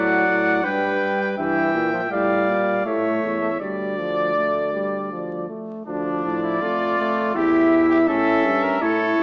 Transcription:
0.00 0.27 A2 medium
0.00 0.60 F#3 medium
0.00 0.65 D5 medium
0.00 0.66 F#5 medium
0.27 0.65 A2 medium
0.64 1.12 G2 medium
0.64 1.36 G3 medium
0.64 1.37 B4 medium
0.64 1.19 G5 loud
1.20 1.28 G5 medium
1.37 1.72 G2 medium
1.37 1.92 E3 medium
1.37 2.10 E5 medium
1.37 2.10 G5 medium
1.74 2.10 A#2 medium
1.93 2.01 F3 medium
2.11 2.49 A2 medium
2.11 2.84 G3 medium
2.11 2.84 D5 medium
2.11 2.84 F5 medium
2.48 2.85 A#2 medium
2.85 3.22 A2 medium
2.85 3.41 A3 medium
2.85 3.60 C#5 medium
2.85 3.59 E5 medium
3.23 3.60 E2 medium
3.41 3.50 A3 medium
3.60 5.45 D2 medium
3.60 3.99 G3 medium
3.60 5.45 D5 medium
3.98 4.35 F3 medium
4.36 4.73 A3 medium
4.73 5.10 G3 medium
5.12 5.48 F3 medium
5.49 5.86 A3 medium
5.86 6.26 D2 medium
5.86 6.62 F3 medium
5.86 6.38 D4 medium
5.86 7.31 D5 medium
6.25 6.61 A2 medium
6.43 6.63 E4 medium
6.61 7.34 F2 medium
6.61 6.98 A3 medium
6.61 7.37 F4 medium
6.98 7.34 A3 medium
7.35 8.10 E2 medium
7.35 8.10 E4 medium
7.35 7.89 G4 loud
7.35 8.07 E5 medium
7.90 7.98 G4 loud
8.08 8.47 A2 medium
8.08 8.81 C#4 medium
8.08 8.65 A4 loud
8.08 8.83 E5 loud
8.45 8.81 G2 medium
8.63 8.81 A#4 medium
8.81 9.18 A2 medium
8.81 9.23 E4 medium
8.81 9.23 A4 loud
8.81 9.23 C#5 medium
9.19 9.23 G2 medium

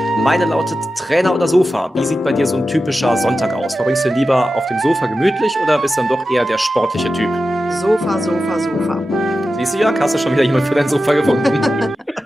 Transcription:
0.00 0.11 A2 medium
0.00 0.11 C#4 medium
0.00 0.12 E4 medium
0.00 0.12 G4 medium
0.00 0.12 A#4 medium
0.00 1.25 A#5 loud
0.16 0.83 A2 medium
0.16 0.83 C#4 medium
0.16 0.83 E4 medium
0.16 0.84 G4 medium
0.16 0.84 A4 medium
1.23 1.68 F3 medium
1.23 1.69 C4 medium
1.23 1.69 E4 medium
1.23 1.69 G4 medium
1.23 1.70 A4 medium
1.95 2.31 F3 medium
1.95 2.31 C4 medium
1.95 2.30 E4 medium
1.95 2.32 G4 medium
1.95 2.32 C5 loud
2.30 2.91 G2 medium
2.30 2.39 A#3 medium
2.30 2.92 D4 medium
2.30 2.92 E4 medium
2.30 2.93 F4 medium
2.30 2.93 A4 medium
2.37 2.95 B3 medium
3.01 3.68 G2 medium
3.01 3.68 B3 medium
3.01 3.69 D4 medium
3.01 3.69 E4 medium
3.01 3.69 F4 medium
3.01 3.69 B4 medium
3.05 3.40 G5 medium
3.39 3.61 E5 medium
3.62 3.65 F5 medium
3.71 3.77 E5 medium
3.75 4.12 D5 medium
4.11 4.25 E5 medium
4.25 4.34 E5 medium
4.32 4.70 F5 medium
4.68 4.83 G5 medium
4.82 5.18 A5 loud
5.17 5.42 G5 medium
5.40 5.53 A#5 loud
5.53 5.74 A5 loud
5.76 5.88 C#6 medium
5.89 6.22 A5 loud
6.26 6.92 C6 loud
6.94 7.85 F2 medium
6.94 7.85 A3 medium
6.94 7.85 C4 medium
6.94 8.06 F4 medium
6.94 7.86 G4 medium
6.94 7.86 E5 medium
8.01 8.63 G2 medium
8.01 8.63 F3 medium
8.01 8.63 A3 medium
8.01 8.63 B3 medium
8.01 8.64 D4 medium
8.01 8.64 E4 medium
8.05 8.88 E4 medium
8.73 8.99 G2 medium
8.73 8.99 F3 medium
8.73 8.99 A3 medium
8.73 8.99 B3 medium
8.73 9.00 D4 medium
8.73 9.00 E4 medium
9.09 9.54 G2 medium
9.09 9.54 F3 medium
9.09 9.55 A3 medium
9.09 9.55 B3 medium
9.09 9.55 D4 medium
9.09 9.55 F4 medium
9.09 9.48 G4 loud
9.47 9.84 F4 medium
9.80 10.70 G3 medium
9.80 10.71 A#3 medium
9.80 10.71 D4 medium
9.80 10.72 E4 medium
9.80 10.56 E4 loud
10.54 10.92 D4 medium
10.90 11.95 G4 medium
11.23 11.54 A2 medium
11.23 11.54 G3 medium
11.23 11.55 A#3 medium
11.23 11.55 C#4 medium
11.23 11.55 E4 medium
11.58 11.84 A2 medium
11.58 11.85 G3 medium
11.58 11.85 A#3 medium
11.58 11.86 C#4 medium
11.58 11.86 E4 medium

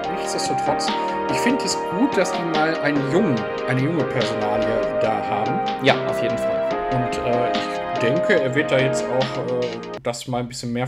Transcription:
0.00 0.42 D#1 medium
0.00 0.46 D#3 medium
0.00 0.46 G3 medium
0.00 2.92 G3 medium
0.00 0.46 A#3 medium
0.00 0.46 C#4 medium
0.00 2.92 C#4 medium
0.00 2.92 F4 medium
0.00 0.47 G4 medium
0.00 6.67 A#4 medium
0.00 5.83 D#5 medium
0.00 closed hi-hat medium
0.05 0.90 G5 loud
0.25 closed hi-hat soft
0.46 1.10 D#1 loud
0.46 kick loud
0.46 closed hi-hat medium
0.66 1.07 D#3 medium
0.66 1.08 G3 medium
0.66 1.08 A#3 medium
0.66 1.08 C#4 medium
0.66 1.08 D#4 medium
0.66 closed hi-hat soft
0.87 2.96 A#5 loud
0.87 snare loud
0.87 closed hi-hat medium
1.08 1.48 D#2 loud
1.08 closed hi-hat medium
1.29 1.84 D#3 medium
1.29 1.84 G3 medium
1.29 1.84 A#3 medium
1.29 1.84 C#4 medium
1.29 1.85 G4 medium
1.29 closed hi-hat medium
1.50 2.30 D#1 loud
1.50 kick medium
1.50 closed hi-hat medium
1.71 kick loud
1.71 closed hi-hat medium
1.91 kick loud
2.12 2.94 D#3 medium
2.12 2.94 G3 medium
2.12 2.95 A#3 medium
2.12 2.95 C#4 medium
2.12 2.20 F#4 medium
2.12 2.32 G5 medium
2.12 kick loud
2.12 closed hi-hat medium
2.21 2.96 G4 medium
2.33 2.53 F5 medium
2.33 snare medium
2.33 closed hi-hat soft
2.54 3.34 D#5 medium
2.54 snare loud
2.54 closed hi-hat medium
2.75 closed hi-hat medium
2.95 3.36 G#1 loud
2.95 3.79 D#3 loud
2.95 5.84 G#3 medium
2.95 3.79 G#3 medium
2.95 3.79 A#3 medium
2.95 8.33 C4 medium
2.95 3.80 C4 medium
2.95 5.84 G4 medium
2.95 3.80 G4 loud
2.95 kick loud
2.95 open hi-hat medium
3.37 closed hi-hat medium
3.58 closed hi-hat medium
3.79 4.79 G#1 loud
3.79 kick loud
3.79 closed hi-hat medium
3.99 4.41 D#3 medium
3.99 4.41 G#3 medium
3.99 4.41 A#3 medium
3.99 4.41 C4 medium
3.99 4.42 G4 medium
3.99 closed hi-hat soft
4.20 5.07 D#5 loud
4.20 snare loud
4.20 closed hi-hat medium
4.42 closed hi-hat medium
4.62 5.17 D#3 medium
4.62 5.17 G#3 medium
4.62 5.17 A#3 medium
4.62 5.18 C4 medium
4.62 5.18 G4 medium
4.62 closed hi-hat medium
4.83 5.27 G#1 loud
4.83 kick medium
4.83 closed hi-hat medium
5.04 5.90 G5 loud
5.04 closed hi-hat medium
5.25 5.45 C3 loud
5.45 5.89 C2 loud
5.45 5.87 D#3 medium
5.45 5.87 G#3 medium
5.45 5.87 A#3 medium
5.45 5.87 C4 medium
5.45 5.88 A#4 medium
5.45 kick loud
5.45 closed hi-hat medium
5.66 snare medium
5.66 closed hi-hat soft
5.87 6.07 C3 loud
5.87 6.54 E3 medium
5.87 6.70 G3 medium
5.87 6.54 G3 medium
5.87 6.54 A#3 medium
5.87 6.55 C4 medium
5.87 6.70 E4 medium
5.87 6.55 G4 medium
5.87 6.70 E5 medium
5.87 6.51 E5 loud
5.87 snare loud
5.87 closed hi-hat medium
6.08 6.28 C2 loud
6.08 kick loud
6.08 closed hi-hat medium
6.29 6.69 C2 loud
6.29 closed hi-hat medium
6.51 6.74 E5 loud
6.70 7.11 F1 loud
6.70 7.11 F3 loud
6.70 9.97 F3 medium
6.70 7.12 G#3 medium
6.70 7.12 C4 medium
6.70 8.36 D#4 medium
6.70 7.12 D#4 medium
6.70 9.97 G#4 medium
6.70 7.13 G#4 loud
6.70 9.97 D#5 medium
6.70 7.55 F5 loud
6.70 kick loud
6.70 closed hi-hat medium
6.91 closed hi-hat medium
7.12 7.72 F1 loud
7.12 kick loud
7.12 closed hi-hat medium
7.33 7.74 F3 medium
7.33 7.74 G#3 medium
7.33 7.74 C4 medium
7.33 7.75 D#4 medium
7.33 7.75 G#4 medium
7.33 closed hi-hat soft
7.54 7.99 F5 loud
7.54 snare loud
7.54 closed hi-hat medium
7.75 closed hi-hat medium
7.95 8.37 F3 medium
7.95 8.37 G#3 medium
7.95 8.38 C4 medium
7.95 8.38 D#4 medium
7.95 8.38 G#4 medium
7.95 9.63 D#5 medium
7.95 closed hi-hat medium
8.16 9.38 A#1 loud
8.16 kick medium
8.16 closed hi-hat medium
8.37 9.97 A#3 medium
8.37 9.97 D#4 medium
8.37 kick loud
8.37 closed hi-hat medium
8.58 kick loud
8.79 9.61 F3 medium
8.79 9.61 G#3 medium
8.79 9.61 A#3 medium
8.79 9.62 D#4 medium
8.79 9.62 G#4 medium
8.79 kick loud
8.79 closed hi-hat medium
8.99 closed hi-hat soft
9.21 snare loud
9.21 closed hi-hat medium
9.35 closed hi-hat medium
9.41 9.97 A#1 loud
9.41 kick loud
9.48 closed hi-hat medium
9.62 closed hi-hat medium
9.62 open hi-hat medium
9.73 closed hi-hat medium
9.83 closed hi-hat soft
9.94 closed hi-hat soft

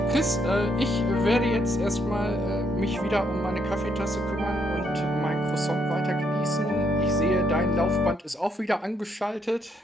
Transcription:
0.00 2.93 A#1 medium
0.00 2.94 A#2 medium
0.00 2.93 G3 soft
0.00 2.93 A#3 soft
0.00 2.93 D4 soft
0.00 0.19 D5 loud
0.20 1.10 C5 loud
1.14 1.53 A#4 loud
2.97 4.79 C2 medium
2.97 4.79 C3 medium
2.97 4.79 G3 soft
2.97 4.79 A3 medium
2.97 4.79 D#4 soft
2.97 4.32 C5 medium
4.39 4.77 G5 loud
4.84 6.64 D3 medium
4.84 6.64 F#3 medium
4.84 6.64 A3 medium
4.84 6.64 D4 medium
4.84 6.18 F#5 loud
6.22 6.61 D5 loud
6.69 8.16 G1 medium
6.69 8.16 G2 medium
6.69 8.16 G3 soft
6.69 8.16 A#3 soft
6.69 8.16 D4 soft
6.69 8.16 D5 loud

